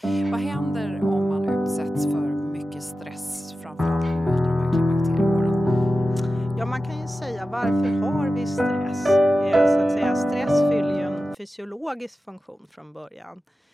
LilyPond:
<<
  \new Staff \with { instrumentName = "Felt piano" } { \time 4/4 \key g \major \tempo 4 = 64 << { r1 | r1 | r4 b'8 d''8 e''4 d''8. r16 | } \\ { r1 | r1 | r2 b'2 | } >> }
  \new Staff \with { instrumentName = "Felt piano" } { \clef bass \time 4/4 \key g \major g,8 d8 g8 b8 d2 | e,8 b,8 e8 g8 b,2 | g,8 d8 b8 g'8 d'8 b8 d4 | }
>>